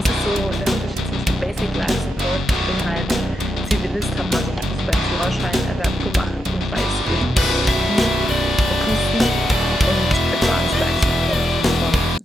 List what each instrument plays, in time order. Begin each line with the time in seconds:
0.05 fingered electric bass B0, distorted electric guitar B1 F#2 B2, kick, ride
0.35 fingered electric bass B0, distorted electric guitar B1 F#2, ride
0.51 distorted electric guitar B1 F#2, snare
0.66 fingered electric bass B0, distorted electric guitar B1 F#2, snare, ride
0.96 fingered electric bass B0, distorted electric guitar B1 F#2, ride
1.12 distorted electric guitar B1 F#2
1.27 fingered electric bass B0, distorted electric guitar B1 F#2, kick, ride
1.56 fingered electric bass B0, distorted electric guitar B1 F#2, ride
1.74 distorted electric guitar B1 F#2
1.87 fingered electric bass F1, distorted electric guitar B1 F#2, snare, ride
2.16 fingered electric bass F#1, distorted electric guitar F#2 C#3 F#3, ride
2.35 distorted electric guitar F#2 C#3
2.49 fingered electric bass B0, distorted electric guitar B1 F#2 B2, kick, ride
2.77 fingered electric bass B0, distorted electric guitar B1 F#2, ride
2.96 distorted electric guitar B1 F#2
3.08 fingered electric bass B0, distorted electric guitar B1 F#2, snare, ride
3.39 fingered electric bass B0, distorted electric guitar F#2, ride
3.43 distorted electric guitar B1
3.56 distorted electric guitar B1 F#2
3.71 fingered electric bass B0, distorted electric guitar B1 F#2, kick, ride
4.00 fingered electric bass B0, distorted electric guitar B1 F#2, ride
4.18 distorted electric guitar B1 F#2
4.31 fingered electric bass B0, distorted electric guitar B1 F#2, snare, ride
4.62 fingered electric bass F#1, distorted electric guitar B1 F#2, ride
4.78 distorted electric guitar B1 F#2
4.93 fingered electric bass B0, distorted electric guitar B1 F#2 B2, kick, ride
5.22 fingered electric bass B0, distorted electric guitar B1 F#2, ride
5.39 distorted electric guitar B1 F#2, snare
5.53 fingered electric bass B0, distorted electric guitar B1 F#2, snare, ride
5.84 fingered electric bass B0, distorted electric guitar B1 F#2, kick, ride
6.00 distorted electric guitar B1 F#2
6.14 fingered electric bass B0, distorted electric guitar B1 F#2, kick, ride
6.45 fingered electric bass B0, distorted electric guitar B1 F#2, ride
6.61 distorted electric guitar B1 F#2
6.75 fingered electric bass G1, distorted electric guitar G2 D3 G3, snare
7.06 fingered electric bass E1, distorted electric guitar E2 B2 E3, mid tom
7.21 distorted electric guitar E2 B2, floor tom
7.36 fingered electric bass B0, distorted electric guitar B1 F#2 B2, lead electric guitar B4, kick, crash
7.67 lead electric guitar E5, kick, open hi-hat
7.97 fingered electric bass B0, snare, open hi-hat
8.28 fingered electric bass B0, lead electric guitar D5, open hi-hat
8.58 fingered electric bass B0, kick, open hi-hat
8.88 fingered electric bass F#1, open hi-hat
9.19 fingered electric bass B0, lead electric guitar F#5, snare, open hi-hat
9.49 fingered electric bass D#1, distorted electric guitar B1 F#2 B2, lead electric guitar D5, kick, open hi-hat
9.80 fingered electric bass E1, distorted electric guitar E2 B2 E3, lead electric guitar D5, kick, open hi-hat
10.11 lead electric guitar E5, kick, open hi-hat
10.41 fingered electric bass E1, lead electric guitar E5, snare, open hi-hat
10.72 fingered electric bass E1, lead electric guitar E5, open hi-hat
11.02 fingered electric bass E1, kick, open hi-hat
11.33 fingered electric bass E1, lead electric guitar D5, open hi-hat
11.64 fingered electric bass E1, snare, open hi-hat
11.93 fingered electric bass E1, distorted electric guitar E2 B2 E3, kick, open hi-hat